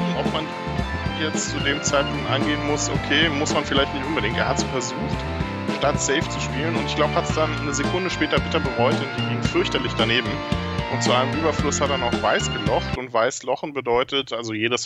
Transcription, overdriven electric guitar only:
0.00 0.26 F2 medium
0.00 0.26 C3 medium
0.00 0.26 F3 medium
0.00 0.27 A3 medium
0.00 0.27 C4 medium
0.00 0.28 F4 medium
0.27 0.79 F2 medium
0.27 0.80 C3 medium
0.27 0.80 F3 medium
0.27 0.80 A3 medium
0.27 0.80 C4 medium
0.27 0.80 F4 loud
0.82 1.36 C3 medium
0.82 1.34 E3 medium
0.82 1.09 G3 medium
0.82 1.08 C4 medium
0.82 1.08 E4 medium
1.09 1.35 G3 medium
1.09 1.35 C4 medium
1.09 1.36 E4 medium
1.35 1.88 E3 medium
1.35 1.63 G3 medium
1.35 1.62 C4 medium
1.35 1.61 E4 medium
1.62 1.89 G3 soft
1.62 1.88 C4 medium
1.62 1.88 E4 medium
1.89 2.40 A#2 medium
1.89 2.40 D3 medium
1.89 2.17 A#3 medium
1.89 2.15 D4 medium
1.89 2.14 F4 medium
2.15 2.41 A#3 medium
2.15 2.42 D4 medium
2.15 2.43 F4 medium
2.41 2.95 A#2 medium
2.41 2.94 D3 medium
2.41 2.95 A#3 medium
2.41 2.96 D4 medium
2.41 2.97 F4 medium
2.95 3.51 G2 medium
2.95 3.51 D3 medium
2.95 3.24 G3 medium
2.95 3.23 A#3 medium
2.95 3.22 D4 medium
2.95 3.21 G4 medium
3.22 3.48 G3 medium
3.22 3.49 A#3 medium
3.22 3.50 D4 medium
3.22 3.51 G4 medium
3.49 3.76 G3 medium
3.49 3.76 A#3 medium
3.49 3.77 D4 medium
3.49 3.77 G4 medium
3.78 4.58 F2 medium
3.78 4.59 C3 medium
3.78 4.34 F3 medium
3.78 4.34 A3 medium
3.78 4.33 C4 medium
3.78 4.32 F4 medium
4.33 4.60 F3 medium
4.33 4.60 A3 medium
4.33 4.61 C4 medium
4.33 4.61 F4 medium
4.59 5.12 F2 medium
4.59 5.13 C3 medium
4.59 5.13 F3 medium
4.59 5.13 A3 medium
4.59 5.14 C4 medium
4.59 5.14 F4 medium
5.15 5.69 C3 medium
5.15 5.67 E3 medium
5.15 5.43 G3 medium
5.15 5.41 C4 medium
5.15 5.41 E4 medium
5.42 5.69 G3 medium
5.42 5.69 C4 medium
5.42 5.70 E4 medium
5.68 6.21 E3 medium
5.68 5.97 G3 medium
5.68 5.96 C4 medium
5.68 5.94 E4 medium
5.96 6.23 G3 medium
5.96 6.22 C4 medium
5.96 6.21 E4 medium
6.24 6.75 A#2 medium
6.24 6.75 D3 medium
6.24 6.51 A#3 medium
6.24 6.50 D4 medium
6.24 6.49 F4 medium
6.50 6.76 A#3 medium
6.50 6.76 D4 medium
6.50 6.75 F4 medium
6.76 7.29 D3 medium
6.76 7.29 A3 medium
6.76 7.30 D4 medium
6.76 7.30 F#4 medium
7.29 8.64 A#2 medium
7.84 9.99 F4 medium
8.13 8.64 D4 medium
8.39 8.91 A#3 medium
8.65 9.99 D4 medium
8.93 10.26 A#3 medium
9.19 10.53 D3 medium
9.44 10.79 A#2 medium
9.99 11.33 F4 medium
10.25 10.77 D4 medium
10.52 11.06 A#3 medium
10.78 11.59 D4 medium
11.07 11.61 A#3 medium
11.33 11.58 D3 medium
11.58 12.93 F3 medium
12.14 12.96 G4 medium
12.41 12.94 C4 medium
12.67 12.96 G3 medium

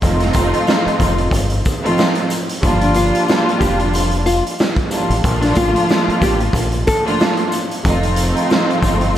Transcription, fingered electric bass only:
0.02 0.32 F1 loud
0.35 0.51 F1 medium
0.86 muted fingered electric bass stroke medium
1.00 1.29 F1 loud
1.32 1.61 G1 loud
2.63 3.10 G1 loud
3.61 4.40 F1 loud
5.10 5.23 A1 loud
5.24 5.54 A#1 loud
5.57 5.73 A1 medium
6.08 muted fingered electric bass stroke medium
6.22 6.51 A1 loud
6.54 6.83 A#1 medium
7.85 8.32 F1 loud
8.83 9.18 G1 medium

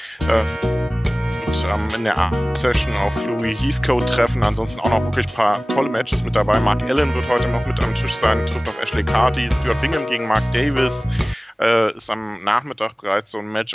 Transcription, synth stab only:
0.62 0.86 F#4 medium
0.62 0.86 A#4 medium
0.62 0.86 D#5 loud
1.47 1.70 F#4 loud
1.47 1.71 A#4 medium
1.47 1.71 D#5 loud
2.16 2.23 A#4 soft
2.16 2.23 D#5 soft
2.31 2.55 F#4 medium
2.31 2.55 A#4 medium
2.31 2.56 D#5 loud
3.16 3.39 F#4 medium
3.16 3.40 A#4 medium
3.16 3.40 D#5 medium
3.43 3.49 A#4 soft
3.43 3.49 D#5 soft
4.00 4.24 F#4 medium
4.00 4.24 B4 medium
4.00 4.24 D#5 loud
4.85 5.08 F#4 loud
4.85 5.09 B4 medium
4.85 5.09 D#5 loud
5.54 5.60 B4 soft
5.54 5.60 D#5 soft
5.69 5.93 F#4 medium
5.69 5.93 B4 medium
5.69 5.94 D#5 loud
6.54 6.77 F#4 medium
6.54 6.78 B4 medium
6.54 6.78 D#5 loud
6.81 6.87 B4 soft
6.81 6.87 D#5 soft
7.38 7.62 F#4 medium
7.38 7.62 A#4 medium
7.38 7.63 D#5 loud
8.23 8.46 F#4 loud
8.23 8.47 A#4 medium
8.23 8.47 D#5 loud
8.92 8.99 A#4 soft
8.92 8.99 D#5 soft
9.07 9.31 F#4 medium
9.07 9.31 A#4 medium
9.07 9.31 D#5 loud
9.92 10.15 F#4 medium
9.92 10.16 A#4 medium
9.92 10.16 D#5 loud
10.19 10.25 A#4 soft
10.19 10.25 D#5 soft
10.76 11.00 F#4 medium
10.76 11.00 B4 medium
10.76 11.01 D#5 loud

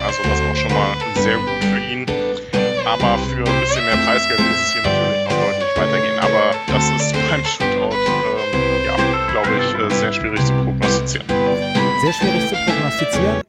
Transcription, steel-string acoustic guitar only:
0.24 0.46 D3 medium
0.24 0.47 A3 medium
0.24 0.47 C4 medium
0.24 0.47 F#4 medium
0.24 0.47 A4 medium
0.70 0.82 D3 medium
0.70 0.82 A3 medium
0.70 0.82 C4 medium
0.70 0.82 F#4 medium
0.70 0.82 A4 medium
1.16 1.38 G3 medium
1.16 1.39 B3 medium
1.16 1.39 D4 medium
1.16 1.39 A4 medium
1.61 1.73 G3 medium
1.61 1.74 B3 medium
1.61 1.74 D4 medium
1.61 1.74 A4 medium
2.07 2.30 G3 medium
2.07 2.30 B3 medium
2.07 2.30 D4 medium
2.07 2.31 A4 medium
2.53 2.65 G3 medium
2.53 2.66 B3 medium
2.53 2.66 D4 medium
2.53 2.66 A4 medium
2.99 3.22 C3 medium
2.99 3.22 G3 medium
2.99 3.23 C4 medium
2.99 3.23 E4 medium
2.99 3.23 G4 medium
3.45 3.58 C3 medium
3.45 3.58 G3 medium
3.45 3.58 C4 medium
3.45 3.58 E4 medium
3.45 3.58 G4 medium
3.92 4.14 F3 medium
3.92 4.15 A3 medium
3.92 4.15 C4 medium
3.92 4.15 E4 medium
3.92 4.15 A4 medium
4.38 4.50 F3 medium
4.38 4.50 A3 medium
4.38 4.50 C4 medium
4.38 4.50 E4 medium
4.38 4.50 A4 medium
4.84 5.06 D3 medium
4.84 5.07 F3 medium
4.84 5.07 B3 medium
4.84 5.07 D4 medium
4.84 5.07 G4 medium
5.30 5.42 D3 medium
5.30 5.42 F3 medium
5.30 5.42 B3 medium
5.30 5.42 D4 medium
5.30 5.42 G4 medium
5.76 5.98 C#3 medium
5.76 5.99 E3 medium
5.76 5.99 A3 medium
5.76 5.99 C#4 medium
5.76 5.99 A4 medium
6.22 6.34 C#3 medium
6.22 6.34 E3 medium
6.22 6.34 A3 medium
6.22 6.34 C#4 medium
6.22 6.35 A4 medium
6.68 6.90 D3 medium
6.68 6.91 A3 medium
6.68 6.91 C4 medium
6.68 6.91 F#4 medium
6.68 6.91 A4 medium
7.13 7.26 D3 medium
7.13 7.26 A3 medium
7.13 7.26 C4 medium
7.13 7.26 F#4 medium
7.13 7.26 A4 medium
7.60 7.83 D3 medium
7.60 7.83 F3 medium
7.60 7.83 B3 medium
7.60 7.83 D4 medium
7.60 7.83 G4 medium
8.06 8.18 D3 medium
8.06 8.18 F3 medium
8.06 8.18 B3 medium
8.06 8.18 D4 medium
8.06 8.19 G4 medium
8.52 8.75 C3 medium
8.52 8.75 G3 medium
8.52 8.75 B3 medium
8.52 8.75 E4 medium
8.52 8.75 G4 medium
8.97 9.10 C3 medium
8.97 9.10 G3 medium
8.97 9.10 B3 medium
8.97 9.10 E4 medium
8.97 9.10 G4 medium
9.43 9.67 C3 medium
9.43 9.67 G3 medium
9.43 9.67 B3 medium
9.43 9.67 E4 medium
9.43 9.67 G4 medium
9.90 10.02 C3 medium
9.90 10.02 G3 medium
9.90 10.02 B3 medium
9.90 10.03 E4 medium
9.90 10.03 G4 medium
10.36 10.59 C3 medium
10.36 10.59 G3 medium
10.36 10.59 B3 medium
10.36 10.59 E4 medium
10.36 10.60 G4 medium
10.82 10.94 C3 medium
10.82 10.95 G3 medium
10.82 10.94 B3 medium
10.82 10.95 E4 medium
10.82 10.95 G4 medium
11.29 11.51 C3 medium
11.29 11.51 G3 medium
11.29 11.51 B3 medium
11.29 11.52 E4 medium
11.29 11.52 G4 medium
11.74 11.87 C3 medium
11.74 11.87 G3 medium
11.74 11.87 B3 medium
11.74 11.87 E4 medium
11.74 11.87 G4 medium
12.20 12.43 C#3 medium
12.20 12.43 E3 medium
12.20 12.43 A3 medium
12.20 12.44 C#4 medium
12.20 12.43 G4 medium
12.66 12.79 C#3 medium
12.66 12.79 E3 medium
12.66 12.79 A3 medium
12.66 12.79 C#4 medium
12.66 12.79 G4 medium
13.12 13.35 C#3 medium
13.12 13.36 E3 medium
13.12 13.36 A3 medium
13.12 13.36 C#4 medium
13.12 13.36 G4 medium

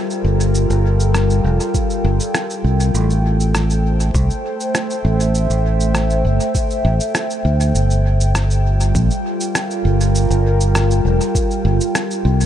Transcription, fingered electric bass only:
0.24 0.67 G1 medium
0.70 1.42 G1 medium
1.44 1.58 F1 medium
2.04 2.18 G1 loud
2.64 2.91 C2 medium
2.94 4.12 A1 medium
4.15 4.28 C2 medium
5.05 5.47 A1 loud
5.50 6.22 A1 medium
6.25 6.38 G1 medium
6.85 6.98 A1 loud
7.45 7.71 D2 medium
7.75 8.92 G1 medium
8.95 9.09 A#1 medium
9.85 10.27 G1 medium
10.30 11.02 G1 medium
11.05 11.18 F1 medium
11.65 11.78 G1 loud
12.25 12.46 C2 loud

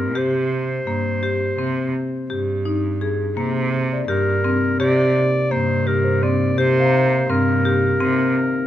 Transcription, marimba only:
0.15 0.55 G4 medium
0.87 1.07 A#3 medium
1.23 1.43 G4 medium
1.59 1.98 C4 medium
2.30 2.50 G4 medium
2.65 2.85 D#4 medium
3.01 3.21 G#4 medium
3.37 3.76 A#3 medium
4.08 4.28 G4 medium
4.44 4.64 C4 medium
4.80 5.19 G4 medium
5.51 5.71 A#3 medium
5.87 6.07 G4 medium
6.23 6.42 C4 medium
6.58 6.97 G4 medium
7.30 7.49 C4 medium
7.65 7.85 G4 medium
8.01 8.40 C4 medium

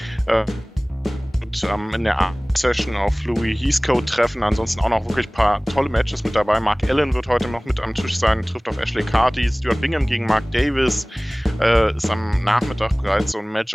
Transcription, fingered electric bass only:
0.00 0.14 A#1 medium
0.33 0.58 A#1 medium
0.77 0.89 C2 medium
0.89 1.28 C2 loud
1.34 1.59 A#1 medium
1.62 1.75 C2 medium
1.91 2.04 D2 medium
2.06 2.19 C#2 medium
2.21 2.46 C2 loud
2.64 3.02 C2 loud
3.07 3.33 D2 medium
3.36 3.62 D2 medium
3.65 3.91 C2 loud
3.94 4.07 D2 medium
4.23 4.36 G1 medium
4.37 4.50 F#1 medium
4.52 4.77 F1 loud
4.95 5.20 F1 loud
5.38 5.51 G1 medium
5.53 5.66 G1 medium
5.67 5.93 F1 loud
5.96 6.22 A1 medium
6.25 6.38 F1 medium
6.52 6.66 G1 medium
6.68 6.81 F#1 medium
6.83 7.08 F1 medium
7.25 7.51 F1 medium
7.69 7.82 A1 medium
7.83 7.96 A1 medium
7.98 8.23 F2 loud
8.27 8.53 F2 medium
8.70 8.83 C2 medium
8.84 8.97 A#1 medium
8.99 9.12 A1 medium
9.14 9.39 G#1 medium
9.42 9.68 C2 loud
9.71 9.97 D#2 loud
10.01 10.26 G#2 loud
10.30 10.55 G#1 loud
10.58 10.97 A#1 medium
11.16 11.29 G#1 medium
11.30 11.43 B1 medium
11.46 11.71 A#1 loud
11.74 12.00 D2 medium
12.03 12.29 F2 medium
12.33 12.58 A#2 loud
12.61 12.87 A#1 medium
12.91 13.29 C2 medium

